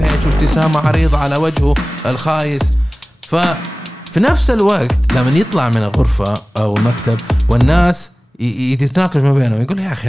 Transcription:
0.01 wobble bass A1
0.11 snare, clap, closed hi-hat
0.21 wobble bass G1
0.32 closed hi-hat
0.52 closed hi-hat, high tom
0.63 snare
0.73 open hi-hat
0.84 mid tom, shaker
0.94 kick, closed hi-hat, crash
1.05 shaker
1.26 closed hi-hat, shaker
1.36 closed hi-hat
1.57 kick, closed hi-hat, shaker
1.77 snare, clap, closed hi-hat
1.98 closed hi-hat, shaker
2.19 closed hi-hat
2.40 closed hi-hat
2.61 kick, closed hi-hat
2.71 shaker
2.92 closed hi-hat, shaker
3.02 closed hi-hat
3.23 closed hi-hat, shaker
3.44 snare, clap, closed hi-hat
3.65 closed hi-hat
3.86 closed hi-hat
4.06 closed hi-hat
4.17 shaker
4.27 kick, closed hi-hat
4.38 shaker
4.59 closed hi-hat, shaker
4.69 closed hi-hat
4.90 kick, closed hi-hat, shaker
5.11 snare, clap, closed hi-hat
5.32 closed hi-hat, shaker
5.52 closed hi-hat
5.73 closed hi-hat
5.94 kick, closed hi-hat
6.05 shaker
6.26 closed hi-hat, shaker
6.36 closed hi-hat
6.56 closed hi-hat, shaker
6.77 snare, clap, closed hi-hat
6.98 closed hi-hat
7.19 closed hi-hat
7.30 kick
7.40 closed hi-hat
7.51 shaker
7.61 wobble bass A1, kick

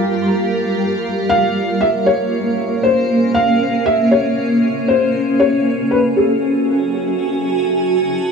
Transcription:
Already playing: ambient pad G3 F4 G4 A#4 F5, felt piano F5
1.29 ambient pad A#3, felt piano F5
1.81 felt piano E5
1.86 ambient pad C#4
2.06 felt piano C#5
2.83 felt piano C5
3.34 felt piano F5
3.86 felt piano E5
4.11 felt piano C#5
4.88 felt piano C5
5.40 ambient pad F#4, felt piano C#5
5.74 ambient pad E5
5.91 felt piano B4
5.97 ambient pad G#5
6.17 felt piano A4
6.30 ambient pad A5

